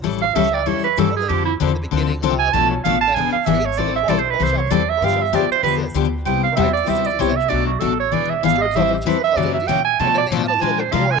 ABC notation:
X:1
M:4/4
L:1/8
Q:"Swing" 1/4=193
K:Am
V:1 name="Clarinet"
z f e d ^c B A ^G | G E z4 z ^g | a ^c f a ^g f e c | d e (3d c B c ^c d e |
f e d c B z3 | g f e d e d ^c e | d ^F A ^c d e =f ^d | e G B e d e g ^g |
a d z a _a c f a |]
V:2 name="Steel-string acoustic guitar"
[E,G,^CEA] z [E,G,CEA] z [E,G,CEA] z [E,G,CEA] z | [D,F,CDA] z [D,F,CDA] z [D,F,CDA] z [D,F,CDA] z | [B,,F,A,DA] z [B,,F,A,DA] z [E,B,D^G] z [E,B,DG] z | [E,G,CEA] z [E,G,CEA] z [E,G,CEA] z [E,G,CEA] z |
[D,F,B,DG] z [D,F,B,DG] z [D,F,B,DG] z [D,F,B,DG] z | [C,G,B,EG] z [C,G,B,EG] z [C,G,B,EG] z [C,G,B,EG] z | [B,,^F,A,D^F] z [B,,F,A,DF] z [E,B,D^G] z [E,B,DG] z | [E,G,CEA] z [E,G,CEA] z [^C,E,^A,^C^F] z [C,E,A,CF] z |
[B,,F,A,DA] z [B,,F,A,DA] z [F,_A,DF_B] z [F,A,DFB] z |]
V:3 name="Upright bass" clef=bass
A,,,2 ^C,,2 E,,2 G,,2 | F,,2 E,,2 D,,2 C,,2 | B,,,2 A,,,2 E,,, z ^G,,,2 | A,,,2 B,,,2 C,,2 E,,2 |
G,,2 F,, z E,,2 D,,2 | C,,2 E,,2 D,,2 C,,2 | B,,,2 A,,,2 E,,,2 ^G,,,2 | A,,,2 E,,2 ^F,,2 ^A,,2 |
B,,2 A,,2 _B,,2 C,2 |]